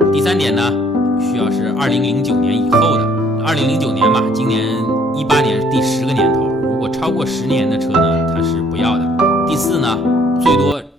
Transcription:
0.01 G2 G4
0.49 D4
0.95 B3
1.40 G3
1.86 D4
2.29 B3
2.73 A2 D5 D6
3.17 E4
3.61 C4
4.01 A3 C5 C6
4.46 E4
4.89 C4
5.31 C3 A4 A5
5.75 C4
6.18 E4 G4 G5
6.63 C4
7.07 G3
7.50 C4
7.94 E2 E5 E6
8.37 E4
8.79 B3
9.19 G3 D5 D6
9.63 E4
10.05 B3
10.46 G2 B4 B5

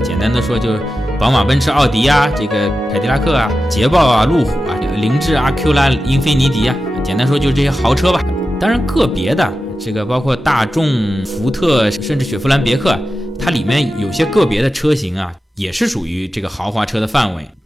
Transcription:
Already playing: C#3 G#3 B3 D#4 F4 A#4
0.01 B4
0.16 C#2 D#5
0.36 C#5
0.53 G#1 G#3 D#4 G#4 B4
0.57 F#5
0.81 B4
0.96 G#1
1.08 A#4
1.35 D#2 B4
1.77 G#1
1.87 G#3 D#4 A#4 B4 F#5
2.03 G#1
2.15 B4
2.30 G#1 D#5
2.51 C#5
2.67 G#1 G#3 D#4 G#4 B4
2.71 F#5
2.95 B4
3.10 G#1
3.23 A#4
3.49 D#2 B4
3.91 G#1
4.01 G#3 D#4 A#4 B4 F#5
4.17 G#1
4.30 A#4
4.44 G#1 G#4
4.66 F#4
4.81 F#1 F#3 C#4 D#4 E4 G#4 A#4
5.10 F#4
5.24 F#1
5.56 B4
5.63 C#2 A#4
6.05 F#1
6.15 F#3 C#4 D#4 E4 G#4 A#4
6.32 F#1
6.44 A#4
6.59 F#1 G#4
6.86 F#4
6.96 F#1 F#3 C#4 D#4 E4 G#4
7.00 A#4
7.39 F#1
7.78 C#2 F#4
8.05 G#4
8.19 C#2
8.29 F#3 C#4 D#4 E4 G#4 A#4
8.46 F#1
8.73 F#1
9.10 G#3 D#4 F#4 A#4 B4
10.44 G#3 D#4 F#4 A#4 B4
11.24 G#3 D#4 F#4 A#4
11.29 B4
12.58 G#3 D#4 F#4 A#4
12.62 B4
13.38 C#3 G#3 B3 D#4 F4
13.43 A#4
13.68 F4
14.21 G#4

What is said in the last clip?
简单的说，就是 宝马、奔驰、奥迪啊，这个凯迪拉克啊、捷豹啊、路虎啊、凌志、阿 Q 啦、英菲尼迪啊，简单说就是这些豪车吧。当然，个别的这个包括大众、福特，甚至雪佛兰、别克，它里面有些个别的车型啊，也是属于这个豪华车的范围。